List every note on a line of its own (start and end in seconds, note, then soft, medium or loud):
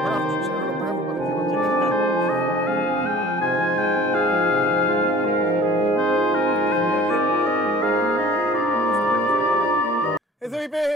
0.00 1.18 D#2 soft
0.00 0.23 C3 soft
0.00 0.43 D#4 soft
0.00 1.17 C5 medium
0.00 1.13 G5 soft
0.22 0.44 D#3 soft
0.42 0.63 G3 soft
0.42 0.80 F4 soft
0.61 0.83 C4 soft
0.80 1.00 G3 soft
0.80 1.18 D#4 soft
0.99 1.17 D#3 soft
1.17 3.15 F2 medium
1.17 1.37 C3 soft
1.17 2.69 D4 medium
1.17 5.32 G#5 soft
1.36 1.56 F3 soft
1.55 1.74 G#3 soft
1.55 1.93 D5 medium
1.72 1.93 C4 soft
1.91 2.14 G#3 soft
1.91 2.30 C5 medium
2.12 2.33 F3 soft
2.29 2.52 C3 soft
2.29 2.69 D#5 medium
2.50 2.70 F3 soft
2.67 2.88 G#3 soft
2.67 3.15 C4 soft
2.67 3.07 F5 medium
2.86 3.06 C4 soft
3.05 3.26 G#3 soft
3.05 3.41 G5 medium
3.24 3.41 F3 soft
3.40 7.79 G#2 medium
3.40 3.62 C3 medium
3.40 4.16 F4 medium
3.40 3.79 G#5 medium
3.60 3.80 F3 soft
3.78 3.98 G#3 soft
3.78 4.15 G5 medium
3.97 4.16 C4 soft
4.14 4.34 G#3 medium
4.14 4.88 G#4 medium
4.14 5.62 F5 medium
4.33 4.53 F3 soft
4.51 4.72 C3 medium
4.71 4.89 F3 soft
4.88 5.07 G#3 soft
4.88 5.27 F4 medium
5.06 5.26 C4 soft
5.25 5.45 G#3 soft
5.25 5.63 A#4 medium
5.44 5.62 F3 medium
5.61 5.82 F3 medium
5.61 6.35 G#4 medium
5.61 7.78 G#5 medium
5.80 5.99 G#3 soft
5.97 6.19 C4 soft
5.97 6.37 C5 medium
6.17 6.38 F4 soft
6.35 6.56 C4 medium
6.35 7.08 F4 medium
6.35 6.74 A#4 medium
6.55 6.75 G#3 soft
6.72 6.93 F3 medium
6.72 7.11 C5 medium
6.92 7.13 G#3 soft
7.10 7.32 C4 soft
7.10 7.84 A#4 medium
7.10 7.48 D5 medium
7.30 7.49 F4 soft
7.47 7.68 C4 soft
7.47 7.84 D#5 medium
7.66 7.83 G#3 soft
7.81 9.73 G#2 medium
7.81 8.03 G#3 medium
7.81 8.56 G#4 medium
7.81 8.17 F5 medium
7.81 10.17 A#5 medium
8.01 8.21 A#3 soft
8.18 8.39 D4 soft
8.18 8.54 D#5 medium
8.37 8.58 F4 soft
8.54 8.75 D4 medium
8.54 9.30 F4 medium
8.54 10.06 D5 medium
8.74 8.93 A#3 soft
8.91 9.12 G#3 soft
9.10 9.30 A#3 soft
9.28 9.48 D4 soft
9.28 9.67 G4 medium
9.46 9.66 F4 soft
9.65 9.85 D4 soft
9.65 10.17 F4 medium
9.84 10.01 A#3 soft
10.02 10.17 G2 medium
10.02 10.17 D#3 soft
10.02 10.17 D#5 medium